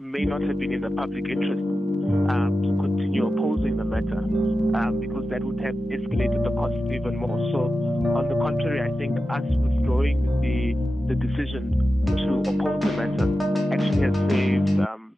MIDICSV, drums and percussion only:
0, 0, Header, 1, 3, 480
1, 0, Start_track
1, 0, Key_signature, -2, "minor"
1, 0, Tempo, 740741
1, 145, Time_signature, 4, 2, 24, 8
1, 9631, End_track
2, 0, Start_track
2, 0, Title_t, "Tabla"
2, 7823, Note_on_c, 9, 60, 54
2, 7888, Note_off_c, 9, 60, 0
2, 7959, Note_on_c, 9, 60, 34
2, 8023, Note_off_c, 9, 60, 0
2, 8201, Note_on_c, 9, 60, 70
2, 8266, Note_off_c, 9, 60, 0
2, 8301, Note_on_c, 9, 60, 54
2, 8366, Note_off_c, 9, 60, 0
2, 8444, Note_on_c, 9, 60, 36
2, 8509, Note_off_c, 9, 60, 0
2, 8683, Note_on_c, 9, 60, 70
2, 8748, Note_off_c, 9, 60, 0
2, 8781, Note_on_c, 9, 60, 58
2, 8846, Note_off_c, 9, 60, 0
2, 8926, Note_on_c, 9, 60, 34
2, 8991, Note_off_c, 9, 60, 0
2, 9163, Note_on_c, 9, 60, 77
2, 9228, Note_off_c, 9, 60, 0
2, 9258, Note_on_c, 9, 60, 55
2, 9322, Note_off_c, 9, 60, 0
2, 9400, Note_on_c, 9, 60, 30
2, 9465, Note_off_c, 9, 60, 0
2, 9631, End_track
3, 0, Start_track
3, 0, Title_t, "Drums"
3, 7823, Note_on_c, 9, 36, 92
3, 7823, Note_on_c, 9, 42, 75
3, 7888, Note_off_c, 9, 36, 0
3, 7888, Note_off_c, 9, 42, 0
3, 8065, Note_on_c, 9, 42, 56
3, 8129, Note_off_c, 9, 42, 0
3, 8304, Note_on_c, 9, 42, 70
3, 8314, Note_on_c, 9, 38, 93
3, 8369, Note_off_c, 9, 42, 0
3, 8379, Note_off_c, 9, 38, 0
3, 8544, Note_on_c, 9, 36, 89
3, 8544, Note_on_c, 9, 42, 62
3, 8609, Note_off_c, 9, 36, 0
3, 8609, Note_off_c, 9, 42, 0
3, 8684, Note_on_c, 9, 42, 39
3, 8749, Note_off_c, 9, 42, 0
3, 8784, Note_on_c, 9, 42, 75
3, 8849, Note_off_c, 9, 42, 0
3, 8934, Note_on_c, 9, 38, 35
3, 8999, Note_off_c, 9, 38, 0
3, 9023, Note_on_c, 9, 42, 57
3, 9024, Note_on_c, 9, 36, 78
3, 9088, Note_off_c, 9, 36, 0
3, 9088, Note_off_c, 9, 42, 0
3, 9164, Note_on_c, 9, 42, 41
3, 9229, Note_off_c, 9, 42, 0
3, 9264, Note_on_c, 9, 42, 78
3, 9273, Note_on_c, 9, 38, 94
3, 9328, Note_off_c, 9, 42, 0
3, 9338, Note_off_c, 9, 38, 0
3, 9505, Note_on_c, 9, 42, 57
3, 9570, Note_off_c, 9, 42, 0
3, 9631, End_track
0, 0, End_of_file